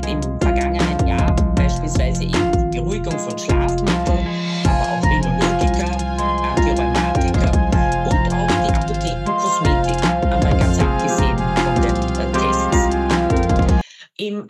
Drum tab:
CC |------------------------------------------------------------------------------------------------|------------------------------------------------------------------------------------------------|------------------------------------------------------------------------------------------------|x-----------------------------------------------------------------------------------------------|
HH |x-----------x-----------x-----------x-----------x-----------x-----------x-----------x-----------|x-----------x-----------x-----------x-----------x-----------x-----------x-----------x-----------|x-----------x-----------x-----------x-----x-----x-----------x-----------------------------------|x-----------x-----------x-----------x-----------x-----------x---x---x---x---x---x---x-----------|
CP |------------------------------------------------x-----------------------------------------------|------------------------------------------------x-----------------------------------------------|------------------------------------------------x-----------------------------------------------|------------------------------------------------x-----------------------------------------------|
SD |------------------------------------------------o-----------------------------------------------|------------------------------------------------o-----------------------------------------------|------------------------------------------------o-----------------------------------------------|------------------------------------------------o-----------------------------------------------|
BD |------------------------o-----------------------------------o-----------o-----o-----o-----------|o-----------------------o-----------------------------------o-----------------------------------|------------------------o-----------------------------------o-----------------------------------|o-----------------------o-----------------------------------o-----------------------------------|

CC |------------------------------------------------------------------------------------------------|------------------------------------------------------------------------------------------------|------------------------------------------------------------------------------------------------|------------------------------------------------------------------------------------------------|
HH |x-----------x-----------x-----------x-----------x-----------x---x---x---x---x---x---x-----------|x-----------x-----------x-----------x-----------x-----------x---x---x---x---x---x---x-----------|x-----------x-----------x-----------x--x--x--x--x-----------x-----------x-----------o-----------|x-----------x-----------x-----------x-----------x-----------x---x---x---x---x---x---x-----------|
CP |------------------------------------------------x-----------------------------------------------|------------------------------------------------x-----------------------------------------------|------------------------------------------------x-----------------------------------------------|------------------------------------------------x-----------------------------------------------|
SD |------------------------------------------------o-----------------------------------------------|------------------------------------------------o-----------------------------------------------|------------------------------------------------o-----------------------------------------------|------------------------------------------------o-----------------------------------------------|
BD |------------------------o-----------------------------------o-----------o-----o-----o-----------|o-----------------------o-----------------------------------o-----------------------------------|------------------------o-----------------------------------o-----------o-----o-----o-----------|o-----------------------o-----------------------------------o-----------------------------------|

CC |------------------------------------------------------------------------------------------------|
HH |x-----------x-----------x-----------x-----------x-----------x---x---x---x---x---x---x-----------|
CP |------------------------------------------------x-----------------------------------------------|
SD |------------------------------------------------o-----------------------------------------------|
BD |------------------------o-----------------------------------o-----------o-----o-----o-----------|